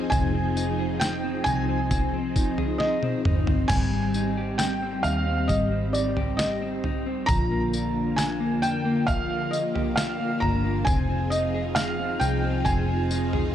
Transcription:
0.00 3.66 F3 medium
0.00 0.11 C4 medium
0.00 7.24 C4 medium
0.00 0.56 D#4 medium
0.00 3.66 D#4 medium
0.00 0.78 G#4 medium
0.00 3.66 G#4 loud
0.00 0.13 D#5 loud
0.10 1.42 F1 loud
0.10 0.33 C4 medium
0.10 1.03 G#5 loud
0.10 kick loud
0.10 floor tom loud
0.10 tambourine medium
0.34 1.23 C4 medium
0.56 1.01 D#4 medium
0.56 tambourine medium
0.79 2.58 G#4 medium
1.00 1.46 D#4 medium
1.00 1.47 G5 medium
1.00 snare loud
1.00 tambourine loud
1.24 1.68 C4 medium
1.44 3.21 C2 medium
1.44 2.35 D#4 medium
1.44 2.84 G#5 loud
1.44 floor tom medium
1.44 tambourine medium
1.68 1.91 C4 medium
1.91 2.13 C4 medium
1.91 kick medium
1.91 floor tom medium
1.91 tambourine medium
2.14 3.03 C4 medium
2.36 2.80 D#4 medium
2.36 kick medium
2.36 tambourine medium
2.58 4.37 G#4 medium
2.58 floor tom medium
2.78 3.25 D#4 medium
2.78 3.72 D#5 medium
2.78 snare medium
3.03 3.47 C4 medium
3.03 high tom medium
3.25 3.68 G1 medium
3.25 4.15 D#4 medium
3.25 mid tom loud
3.47 3.92 C4 medium
3.47 floor tom loud
3.68 5.00 G#1 medium
3.68 5.49 G3 medium
3.68 4.61 G#5 loud
3.68 kick loud
3.68 floor tom loud
3.68 crash medium
3.68 tambourine medium
3.93 4.81 C4 medium
4.14 4.58 D#4 medium
4.14 tambourine medium
4.37 6.16 G4 medium
4.58 5.03 D#4 medium
4.58 5.05 G5 medium
4.58 snare loud
4.58 tambourine loud
4.82 5.26 C4 medium
5.03 5.47 D#2 medium
5.03 5.93 D#4 medium
5.03 5.50 F5 loud
5.03 tambourine medium
5.27 5.70 C4 medium
5.48 7.24 G#1 loud
5.48 7.28 G3 medium
5.48 5.95 D#5 medium
5.48 kick medium
5.48 floor tom medium
5.48 tambourine medium
5.72 6.60 C4 medium
5.93 6.38 D#4 medium
5.93 6.40 D5 medium
5.93 tambourine medium
6.17 9.11 G4 medium
6.17 floor tom medium
6.37 6.83 D#4 medium
6.37 7.30 D#5 medium
6.37 snare loud
6.37 tambourine medium
6.62 7.05 C4 medium
6.84 7.38 D#4 medium
6.84 floor tom medium
7.06 7.37 C4 medium
7.26 8.63 A#1 medium
7.26 10.83 D3 medium
7.26 9.07 F3 medium
7.26 10.83 A#3 medium
7.26 13.54 F4 loud
7.26 8.20 A#5 loud
7.26 kick loud
7.26 floor tom loud
7.26 tambourine medium
7.51 8.39 A#3 medium
7.73 8.17 D4 medium
7.73 tambourine medium
8.16 8.62 D4 medium
8.16 8.59 G#5 loud
8.16 snare loud
8.16 tambourine loud
8.40 8.84 A#3 medium
8.62 10.38 F2 medium
8.62 9.52 D4 medium
8.62 9.09 G5 loud
8.62 tambourine medium
8.85 9.29 A#3 medium
9.07 11.35 F3 medium
9.07 9.53 F5 loud
9.07 kick medium
9.07 floor tom medium
9.07 tambourine medium
9.30 10.18 A#3 medium
9.51 9.98 D#5 medium
9.51 tambourine medium
9.75 10.96 G4 medium
9.75 floor tom medium
9.96 10.41 D4 medium
9.96 10.38 F5 medium
9.96 snare loud
9.96 tambourine medium
10.20 10.63 A#3 medium
10.40 10.84 G1 loud
10.40 10.96 D4 medium
10.40 10.87 A#5 loud
10.40 floor tom medium
10.64 10.87 A#3 medium
10.85 12.17 F1 loud
10.85 13.54 F3 medium
10.85 11.09 C4 medium
10.85 13.54 C4 medium
10.85 13.54 D#4 medium
10.85 13.54 G#4 loud
10.85 11.27 G#5 loud
10.85 kick loud
10.85 floor tom loud
10.85 tambourine medium
11.10 11.99 C4 medium
11.30 11.76 D#4 medium
11.30 11.77 D#5 medium
11.30 tambourine medium
11.54 13.33 G#4 medium
11.75 12.21 D#4 medium
11.75 12.22 F5 loud
11.75 snare loud
11.75 tambourine loud
11.99 12.43 C4 medium
12.20 12.63 C2 loud
12.20 13.11 D#4 medium
12.20 12.66 G5 medium
12.20 tambourine medium
12.44 12.66 C4 medium
12.65 13.54 F1 loud
12.65 12.88 C4 loud
12.65 13.54 G#5 loud
12.65 kick medium
12.65 floor tom medium
12.65 tambourine medium
12.89 13.54 C4 medium
13.11 13.54 D#4 medium
13.11 tambourine medium
13.33 13.54 G#4 medium
13.33 floor tom medium

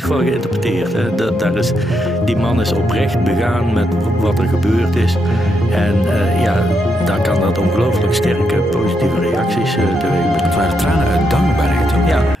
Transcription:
0.05 0.10 F2 medium
0.05 9.91 F2 medium
0.05 9.90 C3 medium
0.05 12.35 F3 medium
0.05 12.35 G#3 medium
0.05 0.37 G#4 medium
0.05 9.90 G#4 medium
0.05 12.35 C6 medium
0.20 0.32 F3 medium
0.36 0.44 A#2 medium
0.36 0.99 A#4 loud
0.51 0.63 G#2 medium
0.67 0.75 A#2 medium
0.82 0.90 F3 medium
0.97 1.06 G#2 medium
0.97 1.28 C5 medium
1.13 1.21 C3 medium
1.28 1.33 F2 medium
1.28 1.86 C5 loud
1.44 1.56 F3 medium
1.59 1.67 A#2 medium
1.75 1.87 G#2 medium
1.90 1.98 A#2 medium
1.90 2.54 D#5 loud
2.06 2.14 F3 medium
2.21 2.29 G#2 medium
2.37 2.45 C3 medium
2.52 2.57 F2 medium
2.52 4.38 F5 loud
2.68 2.80 F3 medium
2.83 2.91 A#2 medium
2.99 3.11 G#2 medium
3.14 3.22 A#2 medium
3.30 3.38 F3 medium
3.45 3.53 G#2 medium
3.61 3.69 C3 medium
3.76 3.81 F2 medium
3.92 4.03 F3 medium
4.07 4.15 A#2 medium
4.23 4.34 G#2 medium
4.38 4.46 A#2 medium
4.54 4.61 F3 medium
4.69 4.77 G#2 medium
4.84 4.92 C3 medium
5.00 5.05 F2 medium
5.15 5.27 F3 medium
5.31 5.39 A#2 medium
5.46 5.58 G#2 medium
5.62 5.70 A#2 medium
5.77 5.85 F3 medium
5.93 6.00 G#2 medium
5.93 6.10 C5 medium
6.08 6.16 C3 medium
6.08 6.25 D#5 medium
6.23 6.28 F2 medium
6.23 6.69 F5 loud
6.39 6.51 F3 medium
6.54 6.62 A#2 medium
6.70 6.82 G#2 medium
6.70 7.18 D#5 loud
6.85 6.93 A#2 medium
7.01 7.09 F3 medium
7.16 7.24 G#2 medium
7.16 7.49 C#5 medium
7.31 7.40 C3 medium
7.47 7.52 F2 medium
7.47 7.95 C5 loud
7.62 7.74 F3 medium
7.78 7.86 A#2 medium
7.93 8.05 G#2 medium
7.93 8.57 G#4 loud
8.09 8.17 A#2 medium
8.24 8.32 F3 medium
8.40 8.48 G#2 medium
8.55 8.63 C3 medium
8.55 8.72 A#4 medium
8.70 8.75 F2 medium
8.70 9.34 C5 loud
8.86 8.98 F3 medium
9.02 9.10 C3 loud
9.17 9.29 F3 medium
9.33 9.37 A#2 medium
9.33 9.96 G5 loud
9.48 9.56 G#2 medium
9.64 9.68 C3 medium
9.79 9.87 F2 loud
9.94 9.99 C#2 medium
9.94 12.35 C#2 medium
9.94 12.35 C#4 medium
9.94 12.35 G#4 medium
9.94 11.20 F5 loud
10.10 10.22 C#3 medium
10.25 10.33 G2 medium
10.41 10.53 F2 medium
10.56 10.64 G2 medium
10.72 10.84 F3 medium
10.87 10.95 F2 medium
11.03 11.11 G#2 medium
11.18 11.23 C#2 medium
11.18 11.66 G5 loud
11.34 11.46 C#3 medium
11.49 11.57 G2 medium
11.64 11.77 F2 medium
11.64 12.13 F5 loud
11.80 11.88 G2 medium
11.95 12.07 F3 medium
12.11 12.19 F2 medium
12.11 12.35 D#5 medium
12.26 12.34 G#2 medium

